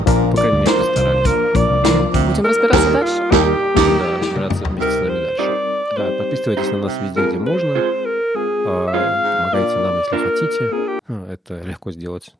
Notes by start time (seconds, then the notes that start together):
Already playing: A#3
0.06 A#1 A#2 F3 A#3 D4 F4 A#4, kick, closed hi-hat
0.36 D5 D6, closed hi-hat
0.52 D2
0.65 F3 A#3 D4 F4 A#4 C5 C6, snare, closed hi-hat
0.81 muted fingered electric bass stroke
0.96 C2, closed hi-hat
1.25 F3 A#3 D4 F4 A#4 A#5, kick, closed hi-hat
1.54 A#1 F3 A#3 D4 F4 A#4 D5 D6, kick, closed hi-hat
1.70 C2
1.83 F3 A#3 D4 F4 A#4 C5, snare, closed hi-hat
2.14 D2 C3, kick, closed hi-hat
2.44 G3 A#3 D#4 A#4
2.72 D#2 G3 A#3 D#4 G4 A#4, kick, snare, crash
3.03 F4
3.31 D#2 G3 A#3 D#4 G4 A#4, kick, snare
3.75 D#2 G2 G3 A#3 D#4 G4 A#4, kick, snare, crash
4.22 snare
4.36 high tom
4.50 mid tom
4.65 floor tom
4.78 C3 G3 C4 D#4 F#4 A#4
4.86 G4
5.09 C5
5.39 G3 C4 D#4 G4 A#4 C5 D5
5.97 G3 C4 D#4 G4 C5
6.57 G3 C4 D#4 G4 C5
6.87 C3
7.16 F2 G#3 C4 F4 G#4 A#4
7.47 C5
7.75 G#3 C4 F4 G#4 C5
8.05 A#4
8.35 G#3 C4 F4 G#4
8.88 E5
8.93 G#3 C4 F4 G#4 C5 F5
9.23 G#2
9.52 A#2 A#3 D4 F4 A#4 D5
10.12 A#3 D4 F4 A#4
10.72 A#3 C4 F4 G#4 A#4
10.79 D4
10.87 G4